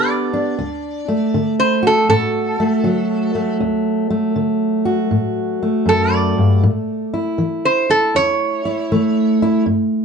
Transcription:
0.00 0.52 D3 medium
0.00 0.55 B3 medium
0.00 0.33 D4 medium
0.00 0.55 G4 medium
0.07 1.55 D5 medium
0.33 1.08 D4 medium
0.58 1.28 D2 medium
1.08 2.59 A3 medium
1.34 2.04 D3 medium
1.60 1.83 C5 medium
1.83 3.57 F#4 medium
1.87 2.08 A4 medium
2.09 2.79 A2 medium
2.09 3.57 A4 medium
2.60 3.34 A3 medium
2.84 3.54 D3 medium
2.84 6.63 F#3 medium
3.35 4.10 A3 medium
3.60 4.31 D2 medium
4.10 5.61 A3 medium
4.36 5.06 D3 medium
4.85 6.60 F#4 medium
5.11 5.82 A2 medium
5.63 8.90 A3 medium
5.86 6.36 F#2 medium
5.86 6.13 A4 medium
6.13 6.62 D5 medium
6.38 6.64 G2 medium
6.63 7.34 A2 medium
7.14 7.89 E4 medium
7.38 8.09 E3 medium
7.65 7.89 C5 medium
7.90 8.64 E4 medium
7.90 8.14 A4 medium
8.15 8.85 E2 medium
8.15 9.63 C#5 medium
8.65 9.40 E4 medium
8.92 9.61 E3 medium
8.92 9.63 A3 medium
9.42 9.64 E4 medium
9.66 10.05 G2 medium

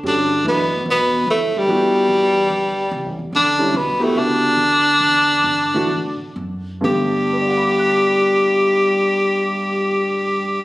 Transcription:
0.03 0.43 G2 medium
0.03 0.43 D3 medium
0.03 0.27 G3 soft
0.03 0.28 C#4 soft
0.03 0.28 F#4 soft
0.03 0.28 A4 soft
0.07 0.44 D4 medium
0.44 0.84 F#2 medium
0.44 0.84 B2 medium
0.44 0.68 E3 medium
0.44 0.69 A3 soft
0.44 0.69 D4 soft
0.44 0.69 E4 medium
0.48 0.85 B3 medium
0.86 1.26 E2 medium
0.86 1.24 B2 medium
0.91 1.27 B3 medium
1.27 1.67 D2 medium
1.27 1.57 A2 medium
1.27 1.60 A3 medium
1.55 3.19 G2 medium
1.55 3.20 G3 medium
1.68 2.08 A1 medium
1.68 2.31 B3 soft
1.68 2.31 E4 medium
1.68 2.31 F#4 medium
1.68 2.31 G4 medium
2.08 2.49 E2 medium
2.50 2.90 D2 medium
2.91 3.06 C#2 medium
3.06 3.18 A1 medium
3.19 3.32 E1 medium
3.33 3.73 A1 medium
3.33 3.77 D3 medium
3.33 3.78 D4 medium
3.59 3.72 D3 medium
3.59 3.73 G3 medium
3.59 3.73 C#4 medium
3.59 3.73 E4 medium
3.74 4.14 B1 medium
3.74 4.04 B2 medium
3.74 4.05 B3 medium
4.00 4.17 A2 medium
4.00 4.20 A3 medium
4.00 4.54 B3 medium
4.00 4.54 E4 medium
4.00 4.54 F#4 medium
4.00 4.55 G4 medium
4.15 4.56 C#2 medium
4.15 6.35 D3 medium
4.15 6.37 D4 medium
4.57 4.99 D2 medium
5.00 5.43 E2 medium
5.44 5.88 G2 medium
5.74 5.88 E3 medium
5.74 5.88 A3 medium
5.74 5.88 D4 medium
5.74 5.89 F#4 medium
5.89 6.17 A2 medium
6.20 muted upright bass stroke soft
6.36 6.82 F#2 medium
6.80 10.64 G1 medium
6.80 10.64 G2 medium
6.80 10.64 D3 medium
6.80 10.64 G3 medium
6.80 10.64 A3 medium
6.80 10.64 B3 soft
6.80 10.64 G4 medium
6.85 10.64 G4 medium
7.33 10.64 B4 soft
7.40 10.64 D5 soft
7.49 10.64 F#5 soft
7.57 10.64 B5 soft
7.68 10.64 D6 soft
7.78 10.64 F#6 soft
7.90 10.64 B6 soft

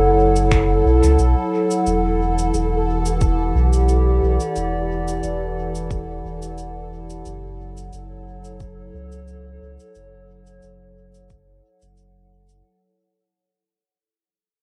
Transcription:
0.00 0.82 F#1 medium
0.00 1.86 F#3 medium
0.00 12.65 E4 medium
0.00 2.97 A4 medium
0.00 12.66 A4 medium
0.00 1.86 C#5 medium
0.00 12.64 F#5 medium
0.36 shaker soft
0.52 finger snap medium
0.52 kick loud
0.52 shaker soft
0.85 1.01 B1 medium
1.03 1.17 C#2 medium
1.03 shaker soft
1.19 1.35 B1 medium
1.19 shaker soft
1.71 shaker soft
1.86 2.51 E1 medium
1.86 7.26 E3 medium
1.86 shaker soft
2.39 shaker soft
2.54 3.52 E1 medium
2.54 shaker soft
2.65 7.26 G4 medium
3.06 shaker soft
3.21 kick medium
3.21 shaker soft
3.47 7.26 D5 medium
3.55 4.19 B1 medium
3.73 shaker soft
3.89 shaker soft
4.22 4.38 B1 medium
4.40 shaker soft
4.56 5.20 E1 medium
4.56 shaker soft
5.08 shaker soft
5.23 6.21 E1 loud
5.23 shaker soft
5.75 shaker soft
5.91 kick medium
5.91 shaker soft
6.24 7.22 E1 medium
6.42 shaker soft
6.58 shaker soft
7.10 shaker soft
7.25 7.90 F#1 medium
7.25 12.65 F#3 medium
7.25 shaker soft
7.49 12.65 C#5 medium
7.67 12.65 A4 medium
7.77 shaker soft
7.93 8.91 F#1 medium
7.93 shaker soft
8.44 shaker soft
8.60 kick medium
8.60 shaker soft
8.94 9.58 C#2 medium
9.12 shaker soft
9.28 shaker soft
9.62 9.77 C#2 medium
9.80 shaker soft
9.95 10.60 F#1 medium
9.95 shaker soft
10.47 shaker soft
10.62 11.61 F#1 medium
10.62 shaker soft
11.14 shaker soft
11.30 kick medium
11.30 shaker soft
11.82 12.62 F#1 loud
11.82 shaker soft
11.97 shaker soft
12.49 shaker soft

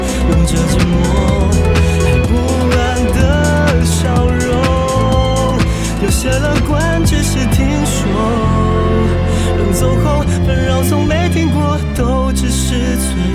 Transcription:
0.00 7.00 D3 medium
0.00 7.00 F#3 medium
0.00 7.00 A3 medium
0.00 7.00 B3 medium
0.00 7.00 F#4 medium
0.08 0.17 B1 medium
0.08 0.16 B3 medium
0.08 open hi-hat loud
0.21 0.29 B1 medium
0.21 0.28 B3 medium
0.21 closed hi-hat soft
0.32 0.40 A4 medium
0.32 kick loud
0.32 closed hi-hat medium
0.45 0.52 B3 medium
0.45 closed hi-hat soft
0.56 0.65 B1 loud
0.56 0.64 B3 medium
0.56 open hi-hat loud
0.69 0.77 B1 medium
0.69 0.76 B4 loud
0.69 closed hi-hat soft
0.80 0.88 B3 medium
0.80 kick loud
0.80 clap loud
0.80 closed hi-hat loud
0.93 1.00 B3 medium
0.93 closed hi-hat soft
1.04 1.13 B1 medium
1.04 1.12 B4 medium
1.04 open hi-hat loud
1.17 1.24 B1 medium
1.17 1.24 B3 medium
1.17 closed hi-hat soft
1.28 1.36 B4 medium
1.28 kick loud
1.28 closed hi-hat medium
1.41 1.48 B3 medium
1.41 closed hi-hat soft
1.52 1.61 F#1 medium
1.52 1.60 B3 medium
1.52 open hi-hat loud
1.65 1.72 F#1 medium
1.65 1.72 A4 loud
1.65 closed hi-hat soft
1.76 1.84 B3 medium
1.76 kick loud
1.76 clap loud
1.76 closed hi-hat medium
1.89 1.96 B3 medium
1.89 closed hi-hat soft
2.00 2.09 B1 medium
2.00 2.08 F#4 medium
2.00 open hi-hat loud
2.13 2.21 B1 medium
2.13 2.20 B3 medium
2.13 closed hi-hat soft
2.24 2.32 B3 medium
2.24 kick loud
2.24 closed hi-hat medium
2.37 closed hi-hat soft
2.48 2.57 E2 medium
2.48 2.56 B3 medium
2.48 open hi-hat loud
2.61 2.69 E2 medium
2.61 2.68 B3 medium
2.61 closed hi-hat soft
2.72 2.80 B3 medium
2.72 kick loud
2.72 clap loud
2.72 closed hi-hat medium
2.85 2.92 A4 medium
2.85 closed hi-hat soft
2.96 3.05 B1 medium
2.96 3.04 B3 medium
2.96 open hi-hat loud
3.09 3.17 B1 medium
3.09 3.16 B3 medium
3.09 closed hi-hat soft
3.20 kick loud
3.20 closed hi-hat medium
3.33 closed hi-hat soft
3.44 open hi-hat loud
3.57 closed hi-hat soft
3.68 kick loud
3.68 clap loud
3.68 closed hi-hat medium
3.81 closed hi-hat soft
3.92 open hi-hat loud
4.05 closed hi-hat soft
4.16 kick loud
4.16 closed hi-hat medium
4.29 closed hi-hat soft
4.40 open hi-hat loud
4.53 closed hi-hat soft
4.64 kick loud
4.64 clap loud
4.64 closed hi-hat medium
4.77 closed hi-hat soft
4.88 open hi-hat loud
5.01 closed hi-hat soft
5.12 kick loud
5.12 closed hi-hat medium
5.25 closed hi-hat soft
5.36 open hi-hat loud
5.49 closed hi-hat soft
5.60 kick loud
5.60 clap loud
5.60 closed hi-hat medium
5.73 closed hi-hat soft
5.84 open hi-hat loud
5.97 closed hi-hat soft
6.08 kick loud
6.08 closed hi-hat medium
6.21 closed hi-hat soft
6.32 open hi-hat loud
6.45 closed hi-hat soft
6.56 kick loud
6.56 clap loud
6.56 closed hi-hat medium
6.69 closed hi-hat soft
6.80 open hi-hat loud
6.93 closed hi-hat soft
7.04 11.55 D3 medium
7.04 11.55 F#3 medium
7.04 11.55 A3 medium
7.04 11.55 B3 medium
7.04 11.55 F#4 medium
7.04 kick loud
7.52 kick loud

